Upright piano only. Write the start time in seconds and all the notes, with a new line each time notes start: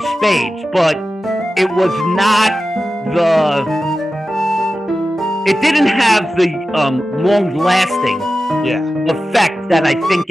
0.03 D4 D5
0.33 A#3 A#4
0.63 D4 D5
0.93 G3 G4
1.24 A3 A4
1.39 F3 F4 F5
1.69 F3 F4 F5
1.84 A3 A4 C5
2.15 A3 A4 C5
2.29 A3 A4 C5
2.45 F3 F4 F5
2.76 G#3 G#4 B4
3.06 G#3 G#4 B4
3.36 G#3 G#4 B4
3.66 D#3 D#4 D#5
3.81 D#3 D#4 D#5
4.11 D#3 D#4 D#5
4.27 G3 G4 A#4
4.58 G3 G4 A#4
4.73 G3 G4 A#4
4.88 E3 E4 E5
5.18 G3 G4 A4
5.48 G3 G4 A4
5.79 G3 G4 A4
6.08 F3 F4 F5
6.23 F3 F4 F5
6.53 F3 F4 F5
6.68 A3 A4 C5
6.98 A3 A4 C5
7.13 A3 A4 C5
7.28 F3 F4 F5
7.59 B3 B4 D5
7.89 B3 G#4 D5
8.20 B3 B4 D5
8.50 D#3 D#4 D#5
8.65 D#3 D#4 D#5
8.95 D#3 D#4 D#5
9.11 G3 G4 A#4
9.41 G3 G4 A#4
9.56 G3 G4 A#4
9.72 E3 E4 E5
10.02 G3 G4 A4